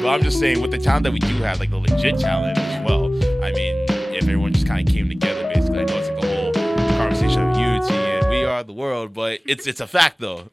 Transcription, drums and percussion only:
0.22 kick medium
0.22 shaker soft
0.55 closed hi-hat medium
0.88 kick medium
0.88 shaker soft
1.21 snare loud
1.21 closed hi-hat medium
1.54 closed hi-hat medium
1.54 shaker medium
1.88 kick loud
1.88 closed hi-hat loud
2.21 closed hi-hat soft
2.21 shaker soft
2.55 snare loud
2.55 closed hi-hat medium
2.88 kick medium
2.88 shaker soft
3.21 kick medium
3.21 closed hi-hat medium
3.55 shaker soft
3.87 snare loud
3.87 closed hi-hat medium
4.21 closed hi-hat medium
4.21 shaker medium
4.54 kick loud
4.54 closed hi-hat loud
4.87 kick medium
4.87 closed hi-hat soft
4.87 shaker soft
5.21 snare loud
5.21 closed hi-hat medium
5.54 kick loud
5.54 shaker soft
5.88 snare medium
5.88 closed hi-hat medium
6.21 snare medium
6.21 shaker soft
6.54 snare loud
6.54 closed hi-hat medium
6.78 snare medium
6.88 snare loud
6.88 closed hi-hat medium
6.88 shaker medium
7.11 snare loud
7.21 kick loud
7.21 closed hi-hat medium
7.54 closed hi-hat soft
7.54 shaker soft
7.88 snare loud
7.88 closed hi-hat medium
8.21 kick medium
8.21 shaker soft

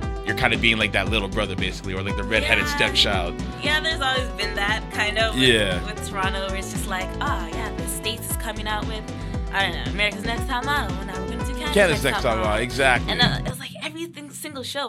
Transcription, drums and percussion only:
0.03 kick loud
0.03 closed hi-hat medium
0.16 closed hi-hat soft
0.29 closed hi-hat medium
0.42 closed hi-hat soft
0.55 kick loud
0.55 snare loud
0.55 closed hi-hat medium
0.68 closed hi-hat soft
0.81 closed hi-hat medium
0.94 closed hi-hat soft
1.06 kick loud
1.06 closed hi-hat medium
1.20 closed hi-hat soft
1.32 closed hi-hat medium
1.45 closed hi-hat soft
1.58 kick loud
1.58 snare loud
1.58 closed hi-hat medium
1.71 closed hi-hat soft
1.84 closed hi-hat medium
1.97 closed hi-hat soft
2.10 kick loud
2.10 closed hi-hat medium
2.23 closed hi-hat soft
2.36 closed hi-hat medium
2.49 closed hi-hat soft
2.62 kick loud
2.62 snare loud
2.62 closed hi-hat medium
2.75 closed hi-hat soft
2.87 closed hi-hat medium
3.00 closed hi-hat soft
3.13 kick loud
3.13 closed hi-hat medium
3.26 closed hi-hat soft
3.39 snare medium
3.39 closed hi-hat medium
3.52 closed hi-hat soft
3.65 kick loud
3.65 snare loud
3.65 closed hi-hat medium
3.78 closed hi-hat soft
3.91 closed hi-hat medium
4.04 closed hi-hat soft
4.17 kick loud
4.17 closed hi-hat medium
4.30 closed hi-hat soft
4.43 closed hi-hat medium
4.56 closed hi-hat soft
4.68 kick loud
4.68 snare loud
4.68 closed hi-hat medium
4.81 closed hi-hat soft
4.94 closed hi-hat medium
5.07 closed hi-hat soft
5.20 kick loud
5.20 closed hi-hat medium
5.33 closed hi-hat soft
5.46 closed hi-hat medium
5.59 closed hi-hat soft
5.72 kick loud
5.72 snare loud
5.72 closed hi-hat medium
5.85 closed hi-hat soft
5.97 closed hi-hat medium
6.10 closed hi-hat soft
6.23 kick loud
6.23 closed hi-hat medium
6.36 closed hi-hat soft
6.49 closed hi-hat medium
6.62 closed hi-hat soft
6.75 kick loud
6.75 snare loud
6.75 closed hi-hat medium
6.88 closed hi-hat soft
7.01 closed hi-hat medium
7.14 closed hi-hat soft
7.27 kick loud
7.27 closed hi-hat medium
7.40 closed hi-hat soft
7.53 snare medium
7.53 closed hi-hat medium
7.66 closed hi-hat soft
7.79 kick loud
7.79 snare loud
7.79 closed hi-hat medium
7.92 closed hi-hat soft
8.05 closed hi-hat medium
8.17 closed hi-hat soft
8.30 kick loud
8.30 closed hi-hat medium
8.43 closed hi-hat soft
8.56 closed hi-hat medium
8.69 closed hi-hat soft
8.82 kick loud
8.82 snare loud
8.82 closed hi-hat medium
8.95 closed hi-hat soft
9.08 snare medium
9.08 closed hi-hat loud
9.21 closed hi-hat soft
9.34 kick loud
9.34 closed hi-hat medium
9.47 closed hi-hat soft
9.60 closed hi-hat loud
9.73 closed hi-hat soft
9.86 kick loud
9.86 snare loud
9.86 closed hi-hat medium
9.99 closed hi-hat soft
10.12 closed hi-hat medium
10.24 snare medium
10.24 closed hi-hat soft
10.37 kick loud
10.37 closed hi-hat medium
10.50 closed hi-hat soft
10.63 closed hi-hat medium
10.76 closed hi-hat soft
10.89 kick loud
10.89 snare loud
10.89 closed hi-hat medium
11.02 closed hi-hat soft
11.15 closed hi-hat loud
11.28 closed hi-hat soft
11.41 kick loud
11.41 closed hi-hat medium
11.54 closed hi-hat soft
11.67 snare medium
11.67 closed hi-hat medium
11.80 closed hi-hat soft
11.93 kick loud
11.93 snare loud
11.93 closed hi-hat medium
12.06 closed hi-hat soft
12.18 closed hi-hat medium
12.31 closed hi-hat soft
12.44 kick loud
12.44 closed hi-hat medium
12.57 closed hi-hat soft
12.70 closed hi-hat medium
12.83 closed hi-hat soft
12.96 kick loud
12.96 snare loud
12.96 closed hi-hat medium
13.09 closed hi-hat soft
13.22 closed hi-hat medium
13.35 closed hi-hat soft

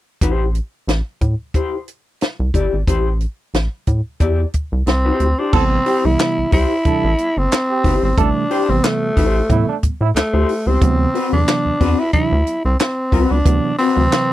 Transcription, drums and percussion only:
0.21 kick loud
0.21 closed hi-hat loud
0.55 closed hi-hat medium
0.88 snare medium
0.88 closed hi-hat medium
1.21 kick medium
1.21 closed hi-hat medium
1.54 kick medium
1.54 closed hi-hat medium
1.88 closed hi-hat medium
2.21 snare medium
2.21 closed hi-hat medium
2.54 kick medium
2.54 closed hi-hat medium
2.88 kick loud
2.88 closed hi-hat loud
3.21 closed hi-hat medium
3.54 snare loud
3.54 closed hi-hat medium
3.87 kick medium
3.87 closed hi-hat medium
4.20 kick medium
4.20 closed hi-hat medium
4.53 kick medium
4.53 closed hi-hat medium
4.87 snare loud
4.87 closed hi-hat medium
5.20 closed hi-hat medium
5.53 kick loud
5.53 crash loud
5.86 open hi-hat medium
6.19 snare loud
6.19 clap medium
6.19 closed hi-hat medium
6.52 kick medium
6.52 open hi-hat medium
6.85 kick medium
6.85 closed hi-hat medium
7.18 closed hi-hat medium
7.51 snare loud
7.51 clap medium
7.51 closed hi-hat medium
7.84 kick medium
7.84 open hi-hat medium
8.18 kick loud
8.18 closed hi-hat loud
8.51 open hi-hat medium
8.84 snare loud
8.84 clap medium
8.84 closed hi-hat medium
9.17 kick medium
9.17 open hi-hat medium
9.50 kick medium
9.50 closed hi-hat medium
9.83 kick medium
9.83 closed hi-hat medium
10.16 snare loud
10.16 clap medium
10.16 closed hi-hat medium
10.49 open hi-hat medium
10.82 kick loud
10.82 closed hi-hat loud
11.15 open hi-hat medium
11.48 snare loud
11.48 clap medium
11.48 closed hi-hat loud
11.81 kick medium
11.81 open hi-hat medium
12.13 kick loud
12.13 closed hi-hat medium
12.47 closed hi-hat medium
12.79 snare loud
12.79 clap medium
12.79 closed hi-hat medium
13.12 kick medium
13.12 open hi-hat medium
13.46 kick loud
13.46 closed hi-hat loud
13.78 open hi-hat medium
14.12 snare loud
14.12 clap medium
14.12 closed hi-hat medium

